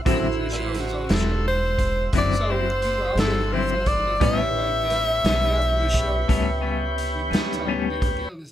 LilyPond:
<<
  \new Staff \with { instrumentName = "Tenor saxophone" } { \time 12/8 \key d \major \tempo 4. = 58 e'4 fis'8 a'8 c''4 d''8 c''4 a'8 c''8 d''8 | e''1~ e''4 r4 | }
  \new Staff \with { instrumentName = "Grand piano" } { \time 12/8 \key d \major <e' fis' a' c''>1. | <e' g' b' cis''>1. | }
  \new Staff \with { instrumentName = "Tonewheel organ" } { \time 12/8 \key d \major <fis' c'' e''>1. | <b cis' g'>1. | }
  \new Staff \with { instrumentName = "Clean electric guitar" } { \time 12/8 \key d \major <d fis c' e'>8 r4 <fis c' e'>8 r4 <d fis c' e'>8 <fis c' e'>8 r8 <fis c' e'>8 <d fis c' e'>8 r8 | <a, g b cis'>8 r4 <g b cis'>8 r4 <a, g b cis'>8 <g b cis'>8 r8 <g b cis'>8 <a, g b cis'>8 r8 | }
  \new Staff \with { instrumentName = "Upright bass" } { \clef bass \time 12/8 \key d \major a,,4. e,,4. fis,,4. g,,4. | a,,4. b,,4. cis,4. d,4. | }
  \new DrumStaff \with { instrumentName = "Drums" } \drummode { \time 12/8 <hh bd>4 <hh sn>8 <hh sn>4 <hh bd>8 <hh bd sn>4 hh8 <hh sn>4 <hh bd>8 | <hh bd>4 <hh sn>8 <hh sn>4 <hh bd>8 <hh bd>4 hh8 <hh sn>4 <hh bd>8 | }
>>